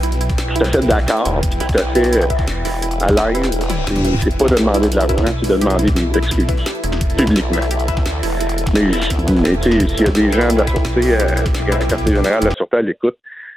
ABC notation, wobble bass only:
X:1
M:4/4
L:1/8
Q:1/4=172
K:Em
V:1 name="Wobble bass" clef=bass
z8 | z B,,,4- B,,, z E,,,- | E,,,4 E,,,2 z2 | z B,,,4- B,,, z2 |
z8 | z B,,,4- B,,, D,, E,,,- | E,,,4 D,,2 z2 | z B,,,4- B,,, z2 |
z8 |]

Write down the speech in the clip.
tout à fait d'accord puis tout à fait à l'aise, c'est, c'est pas de demander de l'argent, c'est de demander des excuses publiquement. Mais, mais tu sais, s'il y a des gens de la Sûreté, euh, du Grand Quartier Général de la Sûreté à l'écoute,